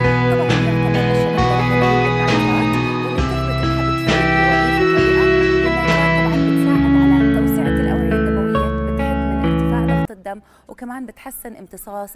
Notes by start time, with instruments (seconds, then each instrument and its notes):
Already playing: fingered electric bass B1, clean electric guitar B2 E3, cello B3, harp C#4, string section B4 G#5
0.04 harp B3, clean electric guitar B3, kick, ride
0.48 fingered electric bass B1, clean electric guitar E3, snare, ride
0.52 cello G#3
0.94 clean electric guitar B3, ride
1.37 fingered electric bass B1, clean electric guitar F#4, string section D#6, kick, ride
1.42 cello B3
1.60 clean electric guitar G#4
1.82 harp G#3, clean electric guitar F#4, ride
2.05 clean electric guitar G#4
2.27 clean electric guitar A2, snare, ride
2.33 cello D#4
2.73 clean electric guitar B2, ride
3.16 fingered electric bass C2, clean electric guitar C3, string section E5 E6, kick, ride
3.63 clean electric guitar E4, kick, ride
4.06 fingered electric bass C2, clean electric guitar E3, snare, ride
4.11 cello G4
4.52 harp B3, clean electric guitar E4, ride
4.77 cello F#4
4.96 fingered electric bass C2, harp G3, clean electric guitar E4, kick, ride
5.41 clean electric guitar E4, ride
5.66 cello E4
5.85 clean electric guitar E3, harp F#3, snare, ride
6.13 harp A3
6.32 cello C#4, ride
6.75 fingered electric bass C#2, clean electric guitar C#3
7.20 clean electric guitar A3
7.65 fingered electric bass C#2, clean electric guitar E3
8.11 clean electric guitar A3
8.55 fingered electric bass C#2, clean electric guitar C#5
8.99 clean electric guitar C#4
9.44 clean electric guitar E3
9.88 harp E3, clean electric guitar C#4